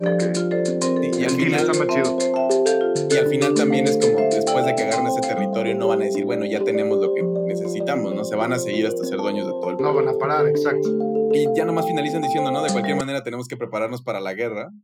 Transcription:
0.00 0.22 F3 medium
0.00 0.22 D5 medium
0.06 0.37 F3 medium
0.06 0.50 A4 medium
0.06 0.51 D5 medium
0.20 0.35 F4 medium
0.20 maracas soft
0.35 0.67 F4 medium
0.35 0.82 F4 medium
0.35 maracas medium
0.51 0.82 A4 medium
0.51 0.97 C5 medium
0.51 0.98 D5 medium
0.65 0.98 C4 medium
0.65 maracas medium
0.81 1.13 C4 medium
0.81 1.28 A#4 medium
0.81 1.26 C5 medium
0.81 maracas medium
0.96 1.43 A4 medium
1.13 1.41 F4 medium
1.13 maracas soft
1.27 1.58 C4 medium
1.27 1.73 C5 medium
1.27 1.72 C5 medium
1.27 maracas medium
1.42 1.73 F4 medium
1.58 1.89 F4 medium
1.58 1.89 A#4 medium
1.58 maracas medium
1.73 2.04 C4 medium
1.73 2.04 C5 medium
1.73 maracas medium
1.89 2.19 C4 medium
1.89 2.35 E5 medium
1.89 2.33 A5 medium
2.04 2.17 C5 medium
2.04 maracas medium
2.18 2.49 C5 medium
2.18 2.65 C5 medium
2.18 maracas medium
2.34 2.66 E5 medium
2.34 2.81 G5 medium
2.34 2.80 A5 medium
2.50 2.65 G4 medium
2.50 maracas medium
2.65 2.81 G4 medium
2.65 3.09 A4 medium
2.65 2.96 F5 medium
2.65 maracas medium
2.81 3.26 F4 medium
2.95 3.25 D3 medium
2.95 maracas medium
3.10 3.42 D3 medium
3.10 3.56 A4 medium
3.10 3.57 A4 medium
3.10 maracas medium
3.26 3.56 D4 medium
3.41 3.72 D4 medium
3.41 3.71 G4 medium
3.41 maracas medium
3.56 3.86 A3 medium
3.56 3.87 A4 medium
3.56 maracas medium
3.70 4.02 A3 medium
3.70 4.17 C5 medium
3.70 4.15 F5 medium
3.85 4.01 A4 medium
3.85 maracas medium
4.02 4.32 A4 medium
4.02 4.48 A4 medium
4.02 maracas medium
4.17 4.48 C5 medium
4.17 4.63 E5 medium
4.17 4.62 F5 medium
4.31 4.47 E4 medium
4.31 maracas medium
4.47 4.63 E4 medium
4.47 4.78 D5 medium
4.47 4.91 G5 medium
4.47 maracas medium
4.64 5.09 E5 medium
4.77 5.08 C4 medium
4.77 maracas soft
4.91 5.24 C4 medium
4.91 5.38 G5 medium
4.91 5.37 G5 medium
4.91 maracas medium
5.08 5.39 C5 medium
5.23 5.54 C5 medium
5.23 5.54 F5 medium
5.23 maracas medium
5.37 5.68 G3 medium
5.37 5.69 G5 medium
5.53 5.98 E5 medium
5.68 5.82 G4 medium
5.84 6.14 G4 medium
5.99 6.45 E5 medium
6.15 6.45 D4 medium
6.30 6.74 D5 medium
6.60 6.90 G4 medium
6.75 7.21 D5 medium
6.91 7.21 G4 medium
7.06 7.36 C5 medium
7.20 7.51 F3 medium
7.36 7.79 D5 medium
7.50 7.64 F4 medium
7.65 7.96 F4 medium
7.80 8.27 D5 medium
7.96 8.27 C4 medium
8.12 8.56 C5 medium
8.41 8.72 F4 medium
8.57 9.03 C5 medium
8.73 9.04 F4 medium
8.89 9.19 A#4 medium
9.03 9.34 C4 medium
9.19 9.62 A5 medium
9.34 9.47 C5 medium
9.49 9.80 C5 medium
9.63 10.10 A5 medium
9.79 9.95 G4 medium
9.95 10.38 A4 medium
10.24 10.55 D3 medium
10.39 10.86 A4 medium
10.55 10.86 D4 medium
10.71 11.01 G4 medium
10.85 11.16 A3 medium
11.00 11.44 F5 medium
11.15 11.29 A4 medium
11.31 11.62 A4 medium
11.46 11.92 F5 medium
11.61 11.77 E4 medium
11.77 12.22 G5 medium
12.08 12.39 C4 medium
12.23 12.69 G5 medium
12.38 12.69 C5 medium
12.54 12.85 F5 medium
12.68 13.00 G3 medium
12.68 maracas medium
12.84 13.01 G3 medium
12.84 13.01 A#4 medium
12.84 13.01 E5 medium

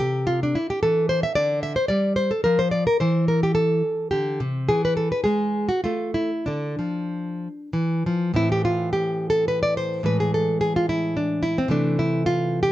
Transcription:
0.00 0.53 C3 medium
0.00 0.27 G4 medium
0.27 0.42 F4 medium
0.43 0.57 D4 medium
0.55 0.70 E4 medium
0.70 0.82 G4 medium
0.83 1.23 E3 medium
0.83 1.09 A4 medium
1.09 1.23 C5 medium
1.23 1.35 E5 medium
1.35 1.75 D3 medium
1.35 1.62 D5 medium
1.63 1.76 E5 medium
1.76 1.88 C5 medium
1.88 2.30 G3 medium
1.88 2.16 D5 medium
2.16 2.31 C5 medium
2.31 2.43 A4 medium
2.44 2.85 F3 medium
2.44 2.59 A#4 medium
2.59 2.71 C5 medium
2.71 2.86 D5 medium
2.87 3.00 A#4 medium
3.00 3.82 E3 medium
3.00 3.27 C5 medium
3.28 3.43 A#4 medium
3.43 3.54 G4 medium
3.55 4.09 A4 medium
4.11 4.39 D3 medium
4.11 4.39 G4 medium
4.40 4.68 C3 medium
4.69 5.11 E3 medium
4.69 4.84 G#4 medium
4.85 4.96 B4 medium
4.97 5.11 A4 medium
5.12 5.23 B4 medium
5.24 5.67 G#3 medium
5.24 5.66 G#4 medium
5.69 5.83 F#4 medium
5.84 6.30 A3 medium
5.84 6.14 F4 medium
6.14 6.46 E4 medium
6.46 6.78 D3 medium
6.46 7.69 D4 medium
6.79 7.47 F3 medium
7.73 8.04 E3 medium
8.06 8.34 F3 medium
8.34 10.02 A2 medium
8.34 10.02 E3 soft
8.34 10.03 C4 soft
8.34 8.51 E4 medium
8.52 8.64 G4 medium
8.65 8.92 F4 medium
8.93 9.29 G4 medium
9.30 9.48 A4 medium
9.48 9.62 B4 medium
9.63 9.77 D5 medium
9.77 10.05 C5 medium
10.03 11.66 A2 medium
10.03 11.66 E3 soft
10.03 11.67 G#3 soft
10.03 10.20 B4 medium
10.20 10.34 G#4 medium
10.34 10.60 A4 medium
10.61 10.75 G#4 medium
10.76 10.89 F4 medium
10.89 11.16 E4 medium
11.17 11.43 D4 medium
11.43 11.57 E4 medium
11.58 11.71 C4 medium
11.68 12.72 C3 medium
11.68 12.72 E3 soft
11.68 12.72 A3 soft
11.68 11.98 D4 medium
11.99 12.26 E4 medium
12.26 12.61 F4 medium
12.63 12.72 G4 medium

